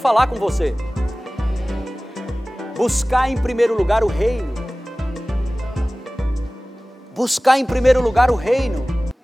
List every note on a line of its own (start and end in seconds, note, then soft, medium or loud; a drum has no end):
0.00 0.16 F3 medium
0.00 0.16 D4 medium
0.00 0.16 E4 medium
0.00 0.16 C5 medium
0.06 0.14 C5 medium
0.06 shaker soft
0.19 0.47 F3 medium
0.19 0.47 D4 medium
0.19 0.47 E4 medium
0.19 0.47 C5 medium
0.19 0.29 E5 medium
0.19 kick medium
0.19 shaker soft
0.36 cross-stick loud
0.36 shaker medium
0.49 0.91 A1 loud
0.49 0.71 G3 medium
0.49 0.71 C4 medium
0.49 0.71 F4 medium
0.49 0.71 A4 loud
0.49 0.59 D5 medium
0.49 kick loud
0.49 shaker medium
0.66 shaker soft
0.78 0.89 C5 medium
0.78 shaker medium
0.96 1.07 C2 medium
0.96 1.16 G3 medium
0.96 1.16 C4 medium
0.96 1.16 F4 medium
0.96 1.16 A4 medium
0.96 1.04 C5 medium
0.96 kick medium
0.96 shaker medium
1.08 shaker medium
1.26 1.34 D5 medium
1.26 cross-stick medium
1.26 shaker soft
1.39 1.80 A1 loud
1.39 1.61 G3 medium
1.39 1.61 D4 medium
1.39 1.61 E4 medium
1.39 1.62 B4 medium
1.39 1.49 D5 medium
1.39 kick medium
1.39 shaker medium
1.56 shaker medium
1.68 1.91 G3 medium
1.68 1.91 D4 medium
1.68 1.91 E4 medium
1.68 1.91 B4 loud
1.68 shaker medium
1.86 1.94 B4 medium
1.86 shaker medium
1.98 shaker soft
2.16 2.56 G3 medium
2.16 2.56 D4 medium
2.16 2.56 E4 medium
2.16 2.56 B4 medium
2.16 2.24 B4 medium
2.16 shaker loud
2.28 kick medium
2.28 cross-stick medium
2.28 shaker medium
2.45 2.54 A4 medium
2.45 shaker medium
2.58 2.87 G3 medium
2.58 2.87 D4 medium
2.58 2.87 E4 medium
2.58 2.69 G4 medium
2.58 2.87 B4 medium
2.58 shaker soft
2.76 cross-stick loud
2.76 shaker medium
2.88 3.30 A1 loud
2.88 3.11 G3 medium
2.88 3.11 C4 medium
2.88 3.11 D4 medium
2.88 3.11 B4 loud
2.88 2.99 C5 medium
2.88 kick loud
2.88 shaker medium
3.05 shaker soft
3.18 3.29 A4 medium
3.18 shaker medium
3.36 3.47 C2 medium
3.36 3.56 G3 medium
3.36 3.56 C4 medium
3.36 3.56 D4 medium
3.36 3.44 A4 medium
3.36 3.56 B4 medium
3.36 kick medium
3.36 shaker medium
3.48 shaker medium
3.66 3.74 C5 medium
3.66 cross-stick medium
3.66 shaker soft
3.78 4.05 A1 medium
3.78 4.01 G3 medium
3.78 4.01 C4 medium
3.78 4.01 D4 medium
3.78 4.01 B4 medium
3.78 3.89 C5 medium
3.78 kick loud
3.78 cross-stick medium
3.78 shaker medium
3.96 shaker medium
4.08 4.61 A1 loud
4.08 4.31 F3 medium
4.08 4.31 D4 medium
4.08 4.31 E4 medium
4.08 4.31 C5 loud
4.08 4.19 D5 medium
4.08 kick medium
4.08 shaker medium
4.26 shaker medium
4.38 4.49 E5 medium
4.38 shaker soft
4.56 4.96 F3 medium
4.56 4.96 D4 medium
4.56 4.96 E4 medium
4.56 4.96 C5 medium
4.56 4.64 D5 medium
4.56 shaker loud
4.68 cross-stick medium
4.68 shaker medium
4.86 4.94 C5 medium
4.86 shaker medium
4.98 5.27 F3 medium
4.98 5.27 D4 medium
4.98 5.27 E4 medium
4.98 5.27 C5 medium
4.98 5.09 E5 medium
4.98 kick medium
4.98 shaker soft
5.16 cross-stick loud
5.16 shaker medium
5.28 5.70 A1 loud
5.28 5.51 G3 medium
5.28 5.51 C4 medium
5.28 5.51 F4 medium
5.28 5.51 A4 loud
5.28 5.39 D5 medium
5.28 kick loud
5.28 shaker medium
5.45 shaker medium
5.58 5.69 C5 medium
5.58 shaker medium
5.76 5.87 C2 medium
5.76 5.96 G3 medium
5.76 5.96 C4 medium
5.76 5.96 F4 medium
5.76 5.96 A4 medium
5.76 5.84 C5 medium
5.76 kick medium
5.76 shaker medium
5.88 shaker medium
6.06 6.14 D5 medium
6.06 cross-stick medium
6.06 shaker soft
6.19 6.45 A1 loud
6.19 6.41 G3 medium
6.19 6.41 D4 medium
6.19 6.41 E4 medium
6.19 6.41 B4 medium
6.19 6.29 D5 medium
6.19 kick loud
6.19 cross-stick medium
6.19 shaker medium
6.36 shaker medium
7.68 8.10 A1 loud
7.68 8.88 B2 medium
7.68 8.88 C3 medium
7.68 7.91 G3 medium
7.68 8.88 G3 medium
7.68 7.91 C4 medium
7.68 7.91 D4 medium
7.68 8.88 D4 medium
7.68 7.91 B4 loud
7.68 7.95 C5 loud
7.68 7.79 C5 medium
7.68 kick loud
7.68 crash medium
7.68 low conga medium
7.68 shaker medium
7.86 kick medium
7.86 shaker soft
7.99 8.09 A4 medium
7.99 cross-stick medium
7.99 low bongo medium
7.99 low conga medium
8.16 8.27 C2 medium
8.16 8.36 G3 medium
8.16 8.36 C4 medium
8.16 8.36 D4 medium
8.16 8.24 A4 medium
8.16 8.36 B4 medium
8.16 8.27 D5 medium
8.16 low bongo medium
8.16 shaker medium
8.28 kick loud
8.28 high bongo medium
8.28 shaker medium
8.46 8.54 C5 medium
8.46 cross-stick medium
8.46 shaker soft
8.59 8.85 A1 medium
8.59 8.81 G3 medium
8.59 8.81 C4 medium
8.59 8.81 D4 medium
8.59 8.81 B4 medium
8.59 8.74 C5 medium
8.59 8.69 C5 medium
8.59 cross-stick medium
8.59 shaker medium
8.76 high bongo soft
8.76 low bongo medium
8.76 shaker soft
8.88 9.11 A1 loud
8.88 9.11 D3 medium
8.88 9.11 F3 loud
8.88 9.11 F3 medium
8.88 9.11 C4 medium
8.88 9.11 D4 medium
8.88 9.11 E4 medium
8.88 9.11 C5 loud
8.88 8.99 D5 medium
8.88 kick loud
8.88 low conga medium
8.88 shaker medium
9.07 shaker medium